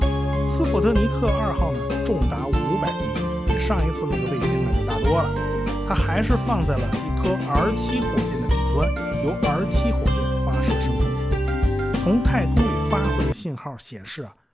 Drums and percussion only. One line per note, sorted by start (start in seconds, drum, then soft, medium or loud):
0.01 kick loud
0.01 shaker medium
0.16 shaker medium
0.48 shaker soft
0.64 cross-stick medium
0.64 shaker medium
0.80 shaker medium
0.95 kick medium
1.11 shaker medium
1.27 kick medium
1.27 shaker medium
1.42 shaker soft
1.58 kick medium
1.74 shaker soft
1.89 cross-stick loud
1.89 shaker medium
2.06 shaker medium
2.21 kick medium
2.37 shaker soft
2.52 kick loud
2.52 shaker medium
2.68 shaker soft
2.84 shaker soft
3.00 shaker soft
3.16 cross-stick loud
3.16 shaker medium
3.31 shaker medium
3.47 kick medium
3.62 shaker soft
3.78 kick medium
3.78 shaker medium
3.94 shaker soft
4.26 shaker soft
4.41 cross-stick loud
4.41 shaker medium
4.57 shaker soft
4.72 kick medium
4.89 shaker soft
5.04 kick medium
5.04 shaker medium
5.19 shaker medium
5.35 shaker soft
5.51 shaker soft
5.66 cross-stick medium
5.66 shaker medium
5.82 shaker medium
5.98 kick medium
6.13 shaker soft
6.29 kick medium
6.29 snare soft
6.46 snare soft
6.77 snare medium
6.93 snare medium
7.24 snare medium
7.40 snare medium
7.55 kick medium
7.55 shaker medium
7.70 shaker medium
7.86 shaker medium
8.02 shaker soft
8.17 snare loud
8.17 shaker medium
8.33 shaker medium
8.49 kick medium
8.64 snare soft
8.64 shaker medium
8.80 kick medium
8.80 shaker medium
8.96 shaker soft
9.27 shaker soft
9.42 snare loud
9.42 shaker medium
9.59 shaker medium
9.74 kick medium
9.74 shaker soft
9.91 shaker soft
10.05 kick loud
10.05 shaker medium
10.21 shaker soft
10.52 shaker soft
10.68 snare loud
10.68 shaker medium
10.83 shaker medium
10.99 kick medium
10.99 shaker soft
11.15 snare soft
11.15 shaker medium
11.31 kick medium
11.31 shaker medium
11.46 shaker medium
11.62 kick medium
11.62 shaker soft
11.78 shaker soft
11.93 snare loud
11.93 shaker medium
12.10 shaker medium
12.25 kick medium
12.42 shaker medium
12.57 kick loud
12.57 shaker medium
12.72 shaker medium
12.89 shaker soft
13.04 shaker medium
13.20 snare loud
13.20 shaker medium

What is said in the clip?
斯普特尼克二号呢，重达五百公斤，比上一次那个卫星啊就大多了。它还是放在了一颗 R 七火箭的顶端，由 R 七火箭发射升空。从太空里发回的信号显示啊，